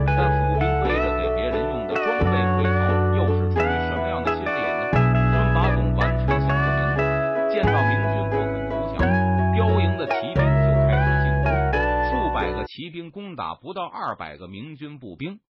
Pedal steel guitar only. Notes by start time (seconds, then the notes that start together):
0.08 B4 G#5
0.61 A4 F#5
0.90 A4 E5
1.96 F#4 D5
2.26 F#4 C#5
2.64 F#4 D5
3.60 B4 F#5
4.27 G#4 E5
4.46 F#4 D5
4.96 G#4 E5
5.15 G#4 E5
5.64 G#4 D5
6.01 G#4 E5
6.31 E4 C#5
6.49 F#4 D5
6.99 G#4 E5
7.67 B4 G#5
8.39 F#5
9.02 C#5 G#5
10.11 A#4 F#5
10.39 A#4 E5
10.92 B4 G#5
11.46 A#4 F#5
11.73 D5 A5